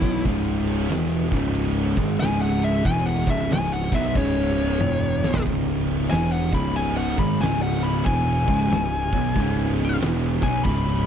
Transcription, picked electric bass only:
0, 0, Header, 1, 2, 480
1, 0, Start_track
1, 0, Key_signature, 4, "minor"
1, 0, Tempo, 650054
1, 187, Time_signature, 4, 2, 24, 8
1, 8170, End_track
2, 0, Start_track
2, 0, Title_t, "Picked electric bass"
2, 0, Program_c, 0, 34
2, 16, Note_on_c, 0, 35, 107
2, 175, Note_off_c, 0, 35, 0
2, 188, Note_on_c, 0, 25, 102
2, 639, Note_off_c, 0, 25, 0
2, 664, Note_on_c, 0, 28, 106
2, 955, Note_off_c, 0, 28, 0
2, 976, Note_on_c, 0, 25, 97
2, 1429, Note_off_c, 0, 25, 0
2, 1455, Note_on_c, 0, 32, 97
2, 1616, Note_off_c, 0, 32, 0
2, 1633, Note_on_c, 0, 25, 102
2, 2083, Note_off_c, 0, 25, 0
2, 2108, Note_on_c, 0, 28, 105
2, 2398, Note_off_c, 0, 28, 0
2, 2417, Note_on_c, 0, 25, 97
2, 2578, Note_off_c, 0, 25, 0
2, 2591, Note_on_c, 0, 25, 88
2, 2880, Note_off_c, 0, 25, 0
2, 2896, Note_on_c, 0, 35, 99
2, 3057, Note_off_c, 0, 35, 0
2, 3066, Note_on_c, 0, 25, 98
2, 3520, Note_off_c, 0, 25, 0
2, 3554, Note_on_c, 0, 28, 91
2, 3841, Note_off_c, 0, 28, 0
2, 3862, Note_on_c, 0, 35, 99
2, 4021, Note_off_c, 0, 35, 0
2, 4029, Note_on_c, 0, 25, 100
2, 4481, Note_off_c, 0, 25, 0
2, 4521, Note_on_c, 0, 28, 102
2, 4804, Note_off_c, 0, 28, 0
2, 4821, Note_on_c, 0, 25, 100
2, 5271, Note_off_c, 0, 25, 0
2, 5301, Note_on_c, 0, 32, 91
2, 5459, Note_off_c, 0, 32, 0
2, 5474, Note_on_c, 0, 25, 94
2, 5922, Note_off_c, 0, 25, 0
2, 5952, Note_on_c, 0, 28, 99
2, 6238, Note_off_c, 0, 28, 0
2, 6261, Note_on_c, 0, 25, 96
2, 6418, Note_off_c, 0, 25, 0
2, 6430, Note_on_c, 0, 25, 94
2, 6716, Note_off_c, 0, 25, 0
2, 6744, Note_on_c, 0, 35, 97
2, 6899, Note_off_c, 0, 35, 0
2, 6909, Note_on_c, 0, 25, 99
2, 7357, Note_off_c, 0, 25, 0
2, 7389, Note_on_c, 0, 28, 98
2, 7674, Note_off_c, 0, 28, 0
2, 7694, Note_on_c, 0, 35, 106
2, 7852, Note_off_c, 0, 35, 0
2, 7863, Note_on_c, 0, 25, 100
2, 8170, Note_off_c, 0, 25, 0
2, 8170, End_track
0, 0, End_of_file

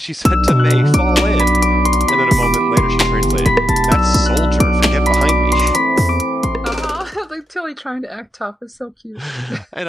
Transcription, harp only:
0, 0, Header, 1, 2, 480
1, 0, Start_track
1, 0, Tempo, 458015
1, 263, Time_signature, 4, 2, 24, 8
1, 9969, End_track
2, 0, Start_track
2, 0, Title_t, "Harp"
2, 0, Program_c, 0, 46
2, 264, Note_on_c, 0, 88, 104
2, 622, Note_on_c, 0, 90, 86
2, 985, Note_on_c, 0, 86, 81
2, 1215, Note_off_c, 0, 86, 0
2, 1219, Note_on_c, 0, 86, 96
2, 1455, Note_off_c, 0, 88, 0
2, 1465, Note_on_c, 0, 83, 72
2, 1694, Note_off_c, 0, 86, 0
2, 1698, Note_on_c, 0, 86, 91
2, 1733, Note_off_c, 0, 90, 0
2, 1938, Note_on_c, 0, 84, 84
2, 2001, Note_off_c, 0, 83, 0
2, 2182, Note_on_c, 0, 83, 107
2, 2245, Note_off_c, 0, 84, 0
2, 2536, Note_off_c, 0, 86, 0
2, 2540, Note_on_c, 0, 86, 80
2, 2901, Note_on_c, 0, 84, 81
2, 2964, Note_off_c, 0, 83, 0
2, 3137, Note_off_c, 0, 84, 0
2, 3141, Note_on_c, 0, 84, 90
2, 3620, Note_on_c, 0, 83, 92
2, 3683, Note_off_c, 0, 84, 0
2, 3817, Note_off_c, 0, 86, 0
2, 3861, Note_on_c, 0, 81, 85
2, 4100, Note_on_c, 0, 88, 101
2, 4462, Note_on_c, 0, 90, 87
2, 4821, Note_on_c, 0, 86, 79
2, 5037, Note_off_c, 0, 83, 0
2, 5057, Note_off_c, 0, 86, 0
2, 5061, Note_on_c, 0, 86, 79
2, 5291, Note_off_c, 0, 88, 0
2, 5304, Note_on_c, 0, 83, 75
2, 5379, Note_off_c, 0, 81, 0
2, 5537, Note_off_c, 0, 86, 0
2, 5541, Note_on_c, 0, 86, 83
2, 5573, Note_off_c, 0, 90, 0
2, 5786, Note_on_c, 0, 84, 82
2, 5849, Note_off_c, 0, 83, 0
2, 6019, Note_on_c, 0, 83, 99
2, 6082, Note_off_c, 0, 84, 0
2, 6377, Note_off_c, 0, 86, 0
2, 6381, Note_on_c, 0, 86, 94
2, 6744, Note_on_c, 0, 84, 83
2, 6807, Note_off_c, 0, 83, 0
2, 6978, Note_off_c, 0, 86, 0
2, 6982, Note_on_c, 0, 86, 86
2, 7223, Note_on_c, 0, 88, 74
2, 7464, Note_off_c, 0, 88, 0
2, 7468, Note_on_c, 0, 88, 82
2, 8112, Note_off_c, 0, 84, 0
2, 8259, Note_off_c, 0, 86, 0
2, 8660, Note_off_c, 0, 88, 0
2, 9969, End_track
0, 0, End_of_file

